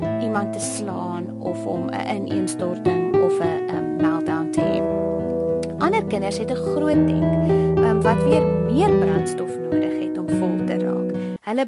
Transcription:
0.02 A2 E4
0.35 A3
0.62 C4
0.90 C4
1.46 E4
1.76 C4
2.30 B2 D#4
2.59 A3
2.86 F#4
3.14 G4
3.44 F#4
3.73 D#4
3.99 D#4
4.28 F#4
4.57 E2 E3 E4
4.62 G3 B3
4.90 G3
5.19 B3
5.49 B3
5.78 G3
6.08 B3
6.37 B3
6.66 G4
6.93 E2 D#4
7.22 E4
7.49 G4
7.77 G4
8.05 G3 B4
8.32 A4
8.65 B3
8.88 G3 G4
9.16 B2 F#4
9.48 B3
9.72 D#4
10.28 F#3 D#4
10.59 B3
11.14 F#3

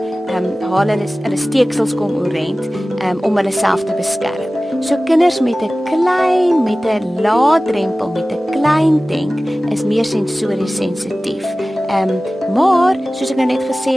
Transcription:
Already playing: A3 A4 E5 F#5
0.12 F#5
0.27 A3 A4 C5
0.44 B4 E5
0.60 E4 F#5
0.77 D3 D5
0.94 D3 F#4
1.26 D4 A4
1.43 A3
1.59 D4 B4
1.75 D3 D4
1.92 A4 B4
2.09 B4
2.25 D3 D4 F#4
2.42 E4 A4
2.58 A3 B4
2.74 G3 G4
2.90 G3 B4
3.23 G4 D5
3.39 D4 G4
3.55 G4 E5
3.71 G3 G4
3.88 D5 E5
4.06 E5
4.20 G3 G4 B4
4.38 A4 D5
4.53 D4 E5
4.70 C4 C5
4.86 C4 E5
5.20 C5 G5
5.36 G4 C5
5.53 C5 A5
5.69 C4 C5
5.86 G5 A5
6.02 A5
6.18 C4 C5 E5
6.35 D5
6.50 G4 A5
6.66 A3 F#5
6.83 A3 C5
7.16 A4 E5
7.33 E4 A4
7.49 A4 F#5
7.66 A3 A4
7.82 E5 F#5
7.99 F#5
8.15 A3 A4 C5
8.32 B4 E5
8.47 E4 F#5
8.63 D3 D5
8.80 D3 F#4
9.13 D4 A4
9.30 A3 D4
9.47 D4 B4
9.63 D3 D4
9.79 A4 B4
9.96 B4
10.12 D3 D4 F#4
10.29 E4 A4
10.45 A3 B4
10.61 G3 G4
10.78 G3 B4
11.10 G4 D5
11.27 D4 G4
11.43 G4 E5
11.59 G3 G4
11.76 D5 E5
11.92 E5
12.09 G3 G4 B4
12.25 A4 D5
12.42 D4 E5
12.57 C4 C5
12.73 C4 E5
13.06 C5 G5
13.22 G4 C5
13.38 C5 A5
13.55 C4 C5
13.71 G5 A5
13.87 A5

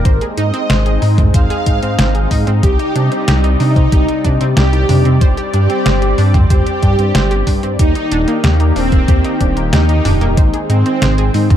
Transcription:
Already playing: A#4
0.05 G#1 G#3 C4 D#4 C5, kick, closed hi-hat
0.21 G#4, closed hi-hat
0.37 G#2 D#4 D#5, closed hi-hat
0.54 C4, closed hi-hat
0.70 G#1 C5, snare, closed hi-hat
0.86 G#4, closed hi-hat
1.02 G#2 D#4, open hi-hat
1.18 C4, kick, closed hi-hat, mid tom
1.34 G#1 C5 F5, kick, closed hi-hat
1.50 G#4, closed hi-hat
1.66 G#2 D#4, kick, closed hi-hat
1.83 G#2 C4, closed hi-hat
1.99 G#1 C5, snare, closed hi-hat
2.15 G#4, closed hi-hat
2.31 G#2 D#4, kick, open hi-hat
2.47 G#2 C4, closed hi-hat
2.63 C2 C3 G3 G4 D5, kick, closed hi-hat
2.79 D#4, closed hi-hat
2.95 C3 D4, closed hi-hat
3.12 C4, closed hi-hat
3.28 C2 G4, snare, closed hi-hat
3.44 D#4, closed hi-hat
3.60 C3 D4 D#4, open hi-hat
3.76 C4, kick, closed hi-hat
3.92 C2 G4, kick, closed hi-hat
4.08 D#4, closed hi-hat
4.24 C3 D4, kick, closed hi-hat
4.41 C3 C4, closed hi-hat
4.57 C2 G4, snare, closed hi-hat
4.73 D#4, closed hi-hat
4.89 C3 D4, mid tom, open hi-hat
5.05 C3 C4, closed hi-hat
5.21 G1 C4 C5, kick, closed hi-hat
5.37 G4, closed hi-hat
5.53 G2 D4 G4, closed hi-hat
5.70 C4, closed hi-hat
5.86 G1 C5, snare, closed hi-hat
6.02 G4, closed hi-hat
6.18 G2 D4, open hi-hat
6.34 C4, kick, closed hi-hat, mid tom
6.50 G1 G4 C5, kick, closed hi-hat
6.66 G4, closed hi-hat
6.83 G2 D4, kick, closed hi-hat
6.99 G2 C4, closed hi-hat
7.15 G1 C5, snare, closed hi-hat
7.31 G4, closed hi-hat
7.47 G2 D4, kick, open hi-hat
7.63 G2 C4, closed hi-hat
7.79 D#2 D#3 A#3 D#4 G4, kick, closed hi-hat
7.95 D#4, closed hi-hat
8.11 D#1 D4, closed hi-hat
8.28 A#3, closed hi-hat
8.44 D#2 G4, snare, closed hi-hat
8.60 D#4, closed hi-hat
8.76 D#1 C4 D4, open hi-hat
8.92 A#3, kick, closed hi-hat
9.08 D#2 G4, kick, closed hi-hat
9.25 D#4, closed hi-hat
9.41 D#1 D4, kick, closed hi-hat
9.57 D#1 A#3, closed hi-hat
9.73 D#2 D#4 G4, snare, closed hi-hat
9.89 D#4, closed hi-hat
10.05 D#1 D4, mid tom, open hi-hat
10.21 D#1 A#3, closed hi-hat
10.37 G#1 G#3 C4 C5, kick, closed hi-hat
10.54 G#4, closed hi-hat
10.69 G#2 C4 D#4, closed hi-hat
10.86 C4, closed hi-hat
11.02 G#1 C5, snare, closed hi-hat
11.18 G#4, closed hi-hat
11.34 G#2 D#4, open hi-hat
11.50 C4, kick, closed hi-hat, mid tom

